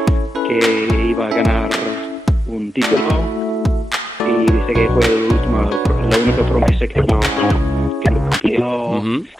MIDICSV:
0, 0, Header, 1, 4, 480
1, 0, Start_track
1, 0, Tempo, 550459
1, 65, Time_signature, 4, 2, 24, 8
1, 7324, End_track
2, 0, Start_track
2, 0, Title_t, "Tine electric piano"
2, 0, Program_c, 0, 4
2, 0, Note_on_c, 0, 61, 89
2, 0, Note_on_c, 0, 64, 83
2, 0, Note_on_c, 0, 69, 77
2, 0, Note_on_c, 0, 73, 99
2, 208, Note_off_c, 0, 61, 0
2, 208, Note_off_c, 0, 64, 0
2, 210, Note_off_c, 0, 69, 0
2, 210, Note_off_c, 0, 73, 0
2, 305, Note_on_c, 0, 61, 79
2, 307, Note_on_c, 0, 64, 74
2, 308, Note_on_c, 0, 69, 75
2, 310, Note_on_c, 0, 71, 89
2, 672, Note_off_c, 0, 61, 0
2, 672, Note_off_c, 0, 64, 0
2, 673, Note_off_c, 0, 69, 0
2, 674, Note_off_c, 0, 71, 0
2, 781, Note_on_c, 0, 61, 87
2, 783, Note_on_c, 0, 64, 77
2, 783, Note_on_c, 0, 69, 78
2, 785, Note_on_c, 0, 73, 92
2, 1058, Note_off_c, 0, 61, 0
2, 1059, Note_off_c, 0, 64, 0
2, 1059, Note_off_c, 0, 69, 0
2, 1060, Note_off_c, 0, 73, 0
2, 1142, Note_on_c, 0, 61, 85
2, 1145, Note_on_c, 0, 64, 74
2, 1147, Note_on_c, 0, 69, 76
2, 1147, Note_on_c, 0, 76, 88
2, 1878, Note_off_c, 0, 61, 0
2, 1879, Note_off_c, 0, 64, 0
2, 1880, Note_off_c, 0, 69, 0
2, 1880, Note_off_c, 0, 76, 0
2, 2462, Note_on_c, 0, 57, 78
2, 2463, Note_on_c, 0, 64, 74
2, 2464, Note_on_c, 0, 66, 73
2, 2465, Note_on_c, 0, 69, 75
2, 2467, Note_on_c, 0, 74, 89
2, 2555, Note_off_c, 0, 57, 0
2, 2556, Note_off_c, 0, 64, 0
2, 2556, Note_off_c, 0, 66, 0
2, 2557, Note_off_c, 0, 69, 0
2, 2558, Note_off_c, 0, 74, 0
2, 2584, Note_on_c, 0, 57, 77
2, 2585, Note_on_c, 0, 64, 75
2, 2586, Note_on_c, 0, 66, 72
2, 2586, Note_on_c, 0, 69, 73
2, 2588, Note_on_c, 0, 76, 87
2, 3318, Note_off_c, 0, 57, 0
2, 3319, Note_off_c, 0, 64, 0
2, 3319, Note_off_c, 0, 66, 0
2, 3319, Note_off_c, 0, 69, 0
2, 3320, Note_off_c, 0, 76, 0
2, 3661, Note_on_c, 0, 57, 92
2, 3661, Note_on_c, 0, 64, 80
2, 3662, Note_on_c, 0, 66, 83
2, 3663, Note_on_c, 0, 69, 83
2, 3665, Note_on_c, 0, 74, 104
2, 3846, Note_off_c, 0, 57, 0
2, 3846, Note_off_c, 0, 64, 0
2, 3847, Note_off_c, 0, 66, 0
2, 3847, Note_off_c, 0, 69, 0
2, 3848, Note_off_c, 0, 74, 0
2, 3902, Note_on_c, 0, 62, 93
2, 3902, Note_on_c, 0, 66, 83
2, 3904, Note_on_c, 0, 71, 84
2, 3905, Note_on_c, 0, 73, 104
2, 4087, Note_off_c, 0, 62, 0
2, 4087, Note_off_c, 0, 66, 0
2, 4087, Note_off_c, 0, 71, 0
2, 4088, Note_off_c, 0, 73, 0
2, 4141, Note_on_c, 0, 62, 79
2, 4143, Note_on_c, 0, 66, 70
2, 4145, Note_on_c, 0, 71, 76
2, 4146, Note_on_c, 0, 73, 93
2, 4510, Note_off_c, 0, 62, 0
2, 4511, Note_off_c, 0, 66, 0
2, 4512, Note_off_c, 0, 71, 0
2, 4512, Note_off_c, 0, 73, 0
2, 4622, Note_on_c, 0, 62, 87
2, 4623, Note_on_c, 0, 66, 76
2, 4624, Note_on_c, 0, 71, 78
2, 4626, Note_on_c, 0, 73, 98
2, 4899, Note_off_c, 0, 62, 0
2, 4899, Note_off_c, 0, 66, 0
2, 4899, Note_off_c, 0, 71, 0
2, 4900, Note_off_c, 0, 73, 0
2, 4982, Note_on_c, 0, 62, 81
2, 4985, Note_on_c, 0, 66, 78
2, 4986, Note_on_c, 0, 71, 76
2, 4987, Note_on_c, 0, 73, 91
2, 5717, Note_off_c, 0, 62, 0
2, 5719, Note_off_c, 0, 66, 0
2, 5719, Note_off_c, 0, 71, 0
2, 5720, Note_off_c, 0, 73, 0
2, 6302, Note_on_c, 0, 61, 79
2, 6304, Note_on_c, 0, 64, 76
2, 6305, Note_on_c, 0, 68, 76
2, 6307, Note_on_c, 0, 73, 90
2, 6395, Note_off_c, 0, 61, 0
2, 6396, Note_off_c, 0, 64, 0
2, 6397, Note_off_c, 0, 68, 0
2, 6398, Note_off_c, 0, 73, 0
2, 6422, Note_on_c, 0, 61, 81
2, 6422, Note_on_c, 0, 64, 74
2, 6423, Note_on_c, 0, 68, 76
2, 6425, Note_on_c, 0, 73, 90
2, 7157, Note_off_c, 0, 61, 0
2, 7157, Note_off_c, 0, 64, 0
2, 7158, Note_off_c, 0, 68, 0
2, 7159, Note_off_c, 0, 73, 0
2, 7324, End_track
3, 0, Start_track
3, 0, Title_t, "Analog synth bass"
3, 0, Program_c, 1, 38
3, 4144, Note_on_c, 1, 35, 92
3, 4225, Note_off_c, 1, 35, 0
3, 4264, Note_on_c, 1, 35, 90
3, 4426, Note_off_c, 1, 35, 0
3, 4624, Note_on_c, 1, 35, 86
3, 4947, Note_off_c, 1, 35, 0
3, 5104, Note_on_c, 1, 35, 100
3, 5346, Note_off_c, 1, 35, 0
3, 5464, Note_on_c, 1, 35, 83
3, 5545, Note_off_c, 1, 35, 0
3, 5585, Note_on_c, 1, 35, 90
3, 5908, Note_off_c, 1, 35, 0
3, 6065, Note_on_c, 1, 37, 83
3, 6145, Note_off_c, 1, 37, 0
3, 6185, Note_on_c, 1, 37, 87
3, 6346, Note_off_c, 1, 37, 0
3, 6544, Note_on_c, 1, 37, 88
3, 6866, Note_off_c, 1, 37, 0
3, 7024, Note_on_c, 1, 37, 99
3, 7266, Note_off_c, 1, 37, 0
3, 7324, End_track
4, 0, Start_track
4, 0, Title_t, "Drums"
4, 65, Note_on_c, 9, 36, 119
4, 152, Note_off_c, 9, 36, 0
4, 545, Note_on_c, 9, 39, 103
4, 633, Note_off_c, 9, 39, 0
4, 783, Note_on_c, 9, 36, 89
4, 871, Note_off_c, 9, 36, 0
4, 1265, Note_on_c, 9, 36, 88
4, 1352, Note_off_c, 9, 36, 0
4, 1505, Note_on_c, 9, 39, 101
4, 1592, Note_off_c, 9, 39, 0
4, 1985, Note_on_c, 9, 36, 117
4, 2073, Note_off_c, 9, 36, 0
4, 2466, Note_on_c, 9, 39, 101
4, 2554, Note_off_c, 9, 39, 0
4, 2704, Note_on_c, 9, 36, 90
4, 2791, Note_off_c, 9, 36, 0
4, 3185, Note_on_c, 9, 36, 87
4, 3272, Note_off_c, 9, 36, 0
4, 3426, Note_on_c, 9, 39, 100
4, 3513, Note_off_c, 9, 39, 0
4, 3905, Note_on_c, 9, 36, 119
4, 3992, Note_off_c, 9, 36, 0
4, 4385, Note_on_c, 9, 39, 101
4, 4473, Note_off_c, 9, 39, 0
4, 4623, Note_on_c, 9, 36, 94
4, 4710, Note_off_c, 9, 36, 0
4, 5104, Note_on_c, 9, 36, 88
4, 5191, Note_off_c, 9, 36, 0
4, 5343, Note_on_c, 9, 39, 103
4, 5430, Note_off_c, 9, 39, 0
4, 5825, Note_on_c, 9, 36, 121
4, 5912, Note_off_c, 9, 36, 0
4, 6185, Note_on_c, 9, 36, 91
4, 6272, Note_off_c, 9, 36, 0
4, 6306, Note_on_c, 9, 39, 102
4, 6393, Note_off_c, 9, 39, 0
4, 6543, Note_on_c, 9, 36, 89
4, 6630, Note_off_c, 9, 36, 0
4, 7024, Note_on_c, 9, 36, 87
4, 7111, Note_off_c, 9, 36, 0
4, 7263, Note_on_c, 9, 39, 97
4, 7324, Note_off_c, 9, 39, 0
4, 7324, End_track
0, 0, End_of_file